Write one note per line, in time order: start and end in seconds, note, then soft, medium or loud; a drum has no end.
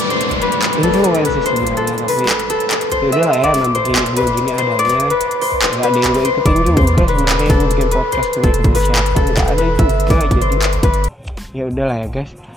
0.00 0.16 B4 medium
0.00 1.64 D5 loud
0.00 downlifter medium
0.10 0.48 C5 medium
0.10 closed hi-hat medium
0.21 closed hi-hat medium
0.31 closed hi-hat medium
0.42 1.25 B4 medium
0.42 closed hi-hat medium
0.52 closed hi-hat medium
0.62 clap loud
0.62 closed hi-hat medium
0.73 closed hi-hat medium
0.83 1.77 A4 medium
0.83 closed hi-hat medium
0.94 closed hi-hat medium
1.04 closed hi-hat medium
1.15 closed hi-hat medium
1.25 1.52 B4 medium
1.25 closed hi-hat medium
1.46 2.14 C5 medium
1.46 closed hi-hat medium
1.56 closed hi-hat medium
1.67 closed hi-hat medium
1.77 2.50 A4 medium
1.77 closed hi-hat medium
1.87 closed hi-hat medium
1.98 closed hi-hat medium
2.08 2.98 B4 medium
2.08 closed hi-hat medium
2.08 open hi-hat medium
2.19 closed hi-hat medium
2.29 clap loud
2.29 closed hi-hat medium
2.39 closed hi-hat medium
2.50 4.70 A4 medium
2.50 closed hi-hat medium
2.60 closed hi-hat medium
2.71 clap medium
2.71 closed hi-hat medium
2.81 closed hi-hat medium
2.92 3.74 C5 medium
2.92 closed hi-hat medium
3.12 4.85 E5 loud
3.12 closed hi-hat medium
3.23 closed hi-hat medium
3.33 closed hi-hat medium
3.44 4.78 D5 medium
3.44 closed hi-hat medium
3.54 closed hi-hat medium
3.64 closed hi-hat soft
3.75 4.23 C5 medium
3.75 closed hi-hat medium
3.85 closed hi-hat medium
3.96 clap loud
3.96 closed hi-hat medium
4.06 closed hi-hat medium
4.17 4.64 B4 medium
4.17 closed hi-hat medium
4.27 closed hi-hat medium
4.37 closed hi-hat medium
4.48 closed hi-hat medium
4.58 5.16 C5 medium
4.58 closed hi-hat medium
4.79 6.45 D5 loud
4.79 closed hi-hat medium
4.89 closed hi-hat medium
5.00 closed hi-hat medium
5.10 5.48 B4 medium
5.10 closed hi-hat medium
5.21 closed hi-hat medium
5.31 closed hi-hat medium
5.41 5.89 C5 medium
5.41 open hi-hat medium
5.62 clap loud
5.62 closed hi-hat medium
5.73 closed hi-hat medium
5.83 6.31 B4 medium
5.83 closed hi-hat medium
5.94 closed hi-hat medium
6.04 clap medium
6.04 closed hi-hat medium
6.14 closed hi-hat medium
6.25 6.76 C5 medium
6.25 closed hi-hat medium
6.46 6.68 E1 loud
6.46 8.30 D5 medium
6.46 kick loud
6.46 closed hi-hat medium
6.56 closed hi-hat medium
6.66 6.76 E2 loud
6.66 closed hi-hat medium
6.77 6.97 E2 loud
6.77 7.14 C5 medium
6.77 kick loud
6.77 closed hi-hat medium
6.87 closed hi-hat medium
6.98 7.20 E1 loud
6.98 kick medium
6.98 closed hi-hat medium
7.08 7.91 B4 medium
7.08 closed hi-hat medium
7.18 7.36 D1 loud
7.18 closed hi-hat medium
7.29 clap loud
7.29 closed hi-hat medium
7.34 7.49 E1 loud
7.39 closed hi-hat medium
7.50 8.00 E1 loud
7.50 8.43 A4 medium
7.50 kick medium
7.50 closed hi-hat medium
7.60 closed hi-hat medium
7.71 closed hi-hat medium
7.81 closed hi-hat medium
7.91 8.18 B4 medium
7.91 closed hi-hat medium
8.12 8.81 C5 medium
8.12 closed hi-hat medium
8.23 closed hi-hat medium
8.33 closed hi-hat medium
8.44 8.64 E1 loud
8.44 9.16 A4 medium
8.44 kick loud
8.44 closed hi-hat medium
8.54 closed hi-hat medium
8.64 9.14 G1 loud
8.64 kick medium
8.64 closed hi-hat medium
8.75 9.58 B4 medium
8.75 closed hi-hat medium
8.75 open hi-hat medium
8.85 closed hi-hat medium
8.96 clap loud
8.96 closed hi-hat medium
9.06 closed hi-hat medium
9.16 9.36 E1 loud
9.16 11.09 A4 medium
9.16 kick medium
9.16 closed hi-hat medium
9.27 closed hi-hat medium
9.37 9.77 E1 loud
9.37 kick medium
9.37 clap medium
9.37 closed hi-hat medium
9.48 closed hi-hat medium
9.58 10.48 B4 medium
9.58 closed hi-hat medium
9.79 10.09 G1 loud
9.79 11.09 E5 loud
9.79 kick loud
9.79 closed hi-hat medium
9.89 closed hi-hat medium
10.00 closed hi-hat medium
10.10 10.30 G1 loud
10.10 11.09 D5 medium
10.10 kick loud
10.10 closed hi-hat medium
10.21 closed hi-hat medium
10.31 10.81 G1 loud
10.31 kick medium
10.31 closed hi-hat medium
10.41 10.89 C5 medium
10.41 closed hi-hat medium
10.52 closed hi-hat medium
10.62 clap loud
10.62 closed hi-hat medium
10.73 closed hi-hat medium
10.83 11.09 G1 loud
10.83 11.09 B4 medium
10.83 kick medium
10.83 closed hi-hat medium
10.94 closed hi-hat medium
11.04 closed hi-hat medium